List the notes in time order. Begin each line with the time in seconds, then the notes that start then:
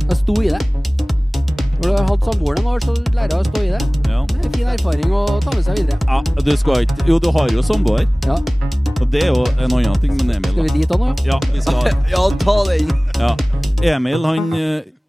Already playing: G#1
0.01 closed hi-hat, mid tom
0.11 C#3, kick, closed hi-hat
0.25 C#2
0.36 C#2 C#3, kick, open hi-hat
0.50 closed hi-hat, high conga
0.60 kick, snare, closed hi-hat
0.74 C#3
0.85 C#2, open hi-hat
0.99 G#2, closed hi-hat, high conga
1.09 kick, closed hi-hat
1.34 C#2 C#3, open hi-hat
1.48 closed hi-hat, mid tom
1.59 C#3, kick, snare, closed hi-hat
1.73 mid tom
1.83 G#1, open hi-hat
1.97 C#3, closed hi-hat
2.08 kick, closed hi-hat
2.22 C#2 G#2
2.32 C#2, kick, open hi-hat
2.46 closed hi-hat
2.57 C#3, kick, snare, closed hi-hat
2.81 C#2 C#3, open hi-hat
2.96 closed hi-hat
3.06 kick, closed hi-hat
3.20 C#3
3.31 C#2, open hi-hat
3.45 G#2, closed hi-hat, mid tom
3.55 kick, snare, closed hi-hat
3.69 mid tom
3.80 G#1 C#3, open hi-hat, high conga
3.94 closed hi-hat, mid tom
4.04 C#3, kick, closed hi-hat
4.19 C#2
4.29 C#2, kick, open hi-hat
4.43 C#3, closed hi-hat, high conga
4.54 kick, snare, closed hi-hat
4.68 G#2
4.78 C#2, open hi-hat
4.92 closed hi-hat, high conga
5.03 C#3, kick, closed hi-hat
5.27 C#2 C#3, open hi-hat
5.42 open hi-hat, mid tom
5.52 kick, snare, closed hi-hat
5.66 C#3, mid tom
5.77 G#1, open hi-hat, high conga
5.91 G#2, closed hi-hat
6.01 kick, closed hi-hat
6.15 G#1, high conga
6.26 C#2 E3, kick, open hi-hat
6.40 closed hi-hat
6.50 G#3, kick, snare, closed hi-hat
6.65 C#3
6.75 G#1, open hi-hat
6.89 C#3, closed hi-hat
7.00 C#3, kick, closed hi-hat
7.24 C#2, open hi-hat
7.38 C#3, closed hi-hat, mid tom
7.49 kick, snare, closed hi-hat
7.63 G#2, mid tom
7.73 G#1, open hi-hat, high conga
7.87 closed hi-hat, mid tom
7.98 C#3, kick, closed hi-hat
8.12 C#2
8.22 C#2 C#3, kick, open hi-hat
8.37 closed hi-hat, high conga
8.47 kick, snare, closed hi-hat
8.61 C#3
8.72 C#2, open hi-hat
8.86 G#2, closed hi-hat, high conga
8.96 kick, closed hi-hat
9.21 C#2 C#3, open hi-hat
9.35 closed hi-hat, mid tom
9.45 C#3, kick, snare, closed hi-hat
9.60 mid tom
9.70 G#1, open hi-hat
9.84 C#3, closed hi-hat
9.95 kick, closed hi-hat
10.09 C#2 G#2
10.19 C#2, kick, open hi-hat
10.33 closed hi-hat
10.44 C#3, kick, snare, closed hi-hat
10.68 C#2 C#3, open hi-hat
10.83 closed hi-hat
10.93 kick, closed hi-hat
11.07 C#3
11.18 C#2, open hi-hat
11.32 G#2, closed hi-hat, mid tom
11.42 kick, snare, closed hi-hat
11.56 mid tom
11.67 G#1 C#3, open hi-hat, high conga
11.81 closed hi-hat, mid tom
11.91 C#3, kick, closed hi-hat
12.06 C#2
12.16 C#2, kick, open hi-hat
12.30 C#3, closed hi-hat, high conga
12.40 kick, snare, closed hi-hat
12.55 G#2
12.65 C#2, open hi-hat
12.79 closed hi-hat, high conga
12.90 C#3, kick, closed hi-hat
13.14 C#2 C#3, open hi-hat
13.28 open hi-hat, mid tom
13.39 kick, snare, closed hi-hat
13.53 C#3, mid tom
13.63 G#1, open hi-hat
13.78 G#2, closed hi-hat
14.13 B2
14.37 G#3
14.51 G#2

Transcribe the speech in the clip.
Jeg sto i det. Når du har hatt samboeren en år, så lærer jeg å stå i det. Ja. Det er en fin erfaring å ta med seg videre. ja du skal ikke Jo, du har jo samboer. Ja. Og det er jo en annen ting med Emil. Skal vi da. dit òg nå, ja? Ja, vi skal Ja, ta den! Ja. Emil, han eh,